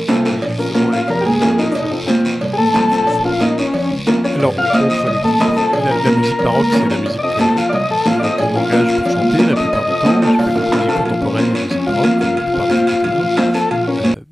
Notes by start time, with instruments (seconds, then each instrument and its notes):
0.08 fingered electric bass C2, upright piano C4 F4 A4, cowbell, high conga, low timbale, short guiro
0.25 low timbale, short guiro
0.42 fingered electric bass A#1, cowbell, long guiro
0.58 upright piano C#4 F4 A#4
0.74 upright piano C#4 F4 A#4, cowbell, high conga, short guiro
0.92 transistor combo organ F4, short guiro
1.08 fingered electric bass F2, transistor combo organ A#4, cowbell, long guiro
1.21 transistor combo organ G4
1.25 fingered electric bass C#2, transistor combo organ G#4, high conga
1.40 fingered electric bass F2, upright piano C#4 F4 A#4, cowbell, high conga, low timbale, short guiro
1.57 upright piano C#4 F4 A#4, transistor combo organ D#4, short guiro
1.72 fingered electric bass F1, transistor combo organ D4, cowbell, long guiro
1.76 transistor combo organ D#4
1.90 upright piano C4 F4 A4
2.06 upright piano C4 F4 C5, cowbell, high conga, short guiro
2.25 low conga, short guiro
2.41 fingered electric bass C2, cowbell, long guiro
2.53 transistor combo organ G#4
2.58 fingered electric bass A1, transistor combo organ A4, high conga
2.74 fingered electric bass C2, upright piano C4 F4 C5, cowbell, high conga, low conga, short guiro
2.91 upright piano C4 F4 C5, short guiro
3.07 fingered electric bass A#1, cowbell, long guiro
3.23 upright piano C#4 F4 A#4, transistor combo organ F4
3.40 upright piano C#4 F4 A#4, transistor combo organ D#4, cowbell, high conga, short guiro
3.58 transistor combo organ C#4, short guiro
3.74 fingered electric bass F2, cowbell, long guiro
3.90 fingered electric bass C#2
4.07 fingered electric bass F2, upright piano C#4 F4 A#4, cowbell, high conga, low timbale, short guiro
4.24 upright piano C#4 F4 C#5, short guiro
4.40 fingered electric bass F1, cowbell, long guiro
4.57 upright piano C4 F4 A4, transistor combo organ F5
4.70 upright piano C4, transistor combo organ D5, cowbell, high conga, short guiro
4.74 upright piano F4 C5, transistor combo organ D#5
4.90 low conga, short guiro
5.07 fingered electric bass C2, cowbell, long guiro
5.23 fingered electric bass A1, transistor combo organ A4, high conga
5.40 fingered electric bass C2, upright piano C4 F4 A4, transistor combo organ D#5, cowbell, high conga, low conga, low timbale, short guiro
5.56 upright piano C4 F4 A4, transistor combo organ A4, short guiro
5.73 fingered electric bass A#1, transistor combo organ G#4, cowbell, long guiro
5.89 upright piano C#4 F4 A#4, transistor combo organ A#4
6.06 upright piano C#4 F4 A#4, cowbell, high conga, short guiro
6.23 short guiro
6.39 fingered electric bass F2, cowbell, long guiro
6.56 fingered electric bass C#2, high conga
6.72 fingered electric bass F2, upright piano C#4 F4 C#5, cowbell, high conga, low timbale, short guiro
6.90 upright piano C#4 F4 C#5, short guiro
7.06 fingered electric bass F1, cowbell, long guiro
7.19 transistor combo organ D5
7.23 upright piano C4 F4 A4, transistor combo organ D#5
7.38 upright piano C4 F4 A4, transistor combo organ A4, cowbell, high conga, short guiro
7.56 transistor combo organ F4, low conga, short guiro
7.69 fingered electric bass C2, transistor combo organ D5, cowbell, long guiro
7.74 transistor combo organ D#5
7.90 fingered electric bass A1, transistor combo organ A4
8.05 fingered electric bass A1, upright piano C4 F4 A4, transistor combo organ F4, cowbell, high conga, low conga, short guiro
8.19 upright piano C4 F4 A4, transistor combo organ D5, short guiro
8.24 transistor combo organ D#5
8.38 fingered electric bass A#1, transistor combo organ G#4, cowbell, long guiro
8.55 upright piano C#4 F4 A#4, transistor combo organ F4
8.71 upright piano C#4 F4 A#4, transistor combo organ F4, cowbell, high conga, short guiro
8.89 short guiro
9.05 fingered electric bass F2, cowbell, long guiro
9.22 fingered electric bass C#2, high conga
9.38 fingered electric bass F2, upright piano C#4 F4 A#4, cowbell, high conga, low timbale, short guiro
9.53 upright piano C#4 F4 A4, transistor combo organ D5, short guiro
9.57 transistor combo organ D#5
9.72 fingered electric bass F1, cowbell, long guiro
9.88 upright piano C4 F4 A4
10.05 upright piano C4 F4 A4, cowbell, high conga, short guiro
10.16 high conga
10.22 transistor combo organ A4, high timbale, short guiro
10.28 high conga
10.39 fingered electric bass C2, transistor combo organ F4, cowbell, high timbale, long guiro
10.50 low conga
10.55 fingered electric bass A1, transistor combo organ F4, low timbale
10.62 low conga
10.72 fingered electric bass C2, upright piano C4 F4 A4, cowbell, low timbale, short guiro
10.87 upright piano C4 F4 A4, transistor combo organ A4, low timbale, short guiro
10.94 low conga
11.05 fingered electric bass A#1, transistor combo organ F4, high conga, high timbale, long guiro
11.20 upright piano C#4 F4 A#4, transistor combo organ C#4
11.34 transistor combo organ C4 C#4, upright piano C#4 F4 A#4
11.38 high conga, high timbale, short guiro
11.55 transistor combo organ C#4, high timbale, short guiro
11.70 fingered electric bass F2, transistor combo organ C#4, high conga, low conga, high timbale, long guiro
11.87 fingered electric bass C#2, transistor combo organ F4
12.03 fingered electric bass F2, upright piano C#4 F4 A#4, high conga, low conga, high timbale, short guiro
12.20 upright piano C#4 F4 A#4, transistor combo organ F4, high timbale, short guiro
12.37 fingered electric bass F1, high conga, high timbale, long guiro
12.53 upright piano C4 F4 A4
12.69 upright piano C4 F4 C5, high conga, high timbale, short guiro
12.87 high timbale, short guiro
13.04 fingered electric bass C2, high conga, low conga, high timbale, long guiro
13.20 fingered electric bass A1
13.37 fingered electric bass F2, upright piano C4 F4 C5, high conga, high timbale, low timbale, short guiro
13.54 upright piano C4 F4 A4, transistor combo organ A4, high timbale, short guiro
13.71 fingered electric bass A#1, transistor combo organ F4, high conga, low conga, high timbale, long guiro
13.87 upright piano C#4 F4 A#4, transistor combo organ C#4
14.04 upright piano C#4 F4 C5, high conga, high timbale, short guiro